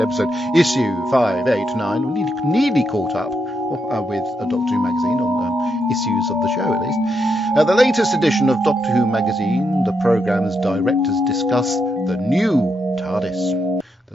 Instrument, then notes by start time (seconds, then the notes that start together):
vibraphone
Already playing: B3 A#5 B5
0.00 D#5
0.16 A#5
0.32 G#5
0.48 A#5
0.63 F#4
0.79 A#5
0.95 B5
1.11 A#5
1.27 D#5
1.42 A#5
1.58 G#5
1.74 A#5
1.89 D#4
2.05 F#5
2.20 G#5
2.35 F#5
2.51 C#5
2.66 F#5
2.83 F5
2.98 F#5
3.15 F#4
3.31 F#5
3.47 G#5
3.63 F#5
3.77 C#5
3.94 F#5
4.10 F5
4.26 F#5
4.41 B3
4.57 A#5
4.72 B5
4.88 A#5
5.03 D#5
5.20 A#5
5.35 G#5
5.50 A#5
5.66 A#3
5.81 A5
5.97 A#5
6.13 A5
6.27 D5
6.43 A5
6.59 G5
6.74 A5
6.89 A3
7.05 G#5
7.20 A5
7.36 G#5
7.51 C#5
7.67 G#5
7.83 F#5
7.98 G#5
8.14 G#3
8.30 G5
8.45 G#5
8.61 G5
8.77 C5
8.93 G5
9.08 F5
9.25 G5
9.41 F#3
9.57 F5
9.73 F#5
9.88 F5
10.04 A#4
10.20 F5
10.36 D#5
10.51 F5
10.67 C#4
10.83 F#5
10.99 G#5
11.15 F#5
11.32 B4
11.48 F#5
11.64 F5
11.80 F#5
11.96 F#3
12.13 D#5
12.29 F5
12.46 D#5
12.62 A#4
12.79 D#5
12.96 C#5
13.12 D#5
13.29 C#4
13.45 D#5
13.62 F5